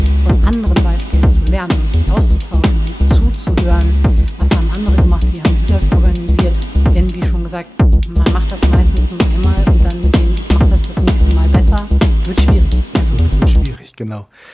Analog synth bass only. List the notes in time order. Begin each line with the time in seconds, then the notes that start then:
Already playing: C#2
0.42 C#2
0.66 C#2
1.13 C#2
1.47 B1
1.93 E2
2.06 G#1
2.30 C#2
2.53 C#2
3.00 C#2
3.70 C#2
4.17 C#2
4.41 C#2
4.87 C#2
5.21 B1
5.68 E2
5.81 G#1
6.04 C#2
6.28 C#2
6.75 C#2
7.92 C#2
8.16 C#2
8.63 C#2
8.97 B1
9.44 E2
9.56 G#1
9.80 C#2
10.03 C#2
10.50 C#2
11.20 C#2
11.67 C#2
11.90 C#2
12.37 C#2
12.72 B1
13.19 E2
13.31 G#1
13.55 C#2